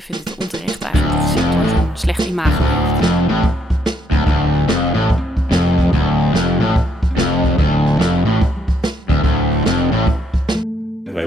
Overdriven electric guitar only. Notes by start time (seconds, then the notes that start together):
0.95 D2
1.37 F2
1.63 A2
2.46 D2
2.60 D2
3.01 F2
3.29 A2
4.11 D2
4.26 D2
4.68 F2
4.94 A2
5.51 F2
5.93 D2
6.34 F2
6.60 A2
7.17 F2
7.58 D2
7.99 F2
8.25 A2
9.09 D2
9.23 D2
9.65 F2
9.92 A2